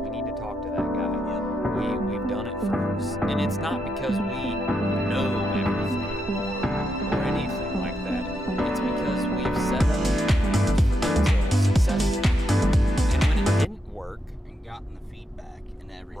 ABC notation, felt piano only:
X:1
M:4/4
L:1/16
Q:"Swing 16ths" 1/4=123
K:G
V:1 name="Felt piano"
z6 [F,A,B,D]6- [F,A,B,D] [F,A,B,D] [F,A,B,D] z | z6 [G,,E,A,B,D] z3 [G,,E,A,B,D]2 z4 | z6 [G,,E,A,B,D]8 [G,,E,A,B,D] z | z6 [C,,E,G,A,D] z3 [C,,E,G,A,D]2 z4 |
z6 [F,A,B,D]6- [F,A,B,D] [F,A,B,D] [F,A,B,D] z | [E,A,B,D]6 [E,A,B,D] z3 [E,A,B,D]2 z4 | z6 [E,A,B,D]8 [E,A,B,D] z |]